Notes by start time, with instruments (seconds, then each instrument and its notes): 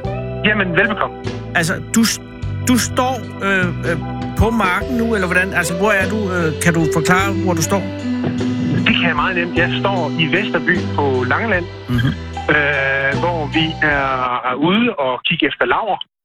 0.03 fingered electric bass B1, tonewheel organ G3 B3 E4, tine electric piano G4 B4 G5, electric slide guitar E5, kick, closed hi-hat
0.67 electric slide guitar D5
0.84 closed hi-hat
1.24 fingered electric bass A1, snare, closed hi-hat
2.03 closed hi-hat
2.42 fingered electric bass G1, kick, closed hi-hat
3.23 closed hi-hat
3.62 fingered electric bass B1, high tom
3.85 snare
4.02 tine electric piano G5
4.22 mid tom
4.42 tine electric piano B5, kick
4.64 snare
4.81 fingered electric bass E2, tonewheel organ G#3 C4 F4 B4, tine electric piano G4 B4 E5, kick, crash
5.21 tonewheel organ B3 E4 G4 B4, ride
5.61 electric slide guitar D5, ride
6.00 fingered electric bass F#2, electric slide guitar B4, snare, ride
6.40 electric slide guitar A4, ride
6.79 electric slide guitar G4, kick, ride
7.19 fingered electric bass G2, electric slide guitar E4, kick, ride
7.58 ride
7.63 electric slide guitar D4
7.98 ride
8.03 electric slide guitar B3
8.38 fingered electric bass A2, snare, ride
8.42 electric slide guitar B3
8.78 ride
9.17 kick, ride
9.56 fingered electric bass B2, tonewheel organ G#3 F4 B4 E5, tine electric piano G4 B4 G5, kick, ride
9.96 tonewheel organ E4 G4 B4, ride
10.36 ride
10.75 fingered electric bass G2, snare, ride
11.14 ride
11.53 kick, ride
11.93 fingered electric bass E2, kick, ride
12.33 electric slide guitar G5, ride
12.73 electric slide guitar E5, ride
13.12 fingered electric bass B1, snare, ride
13.17 electric slide guitar A5
13.52 ride
13.56 electric slide guitar G5
13.91 kick, ride
13.96 electric slide guitar E5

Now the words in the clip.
Jamen, velbekomme. Altså, du, du står øh, øh, på marken nu, eller hvordan? Altså, hvor er du? Øh, kan du forklare, hvor du står? Det kan jeg meget nemt. Jeg står i Vesterby på Langeland, Mm-hmm. øh, hvor vi er, ude og kigge efter laver,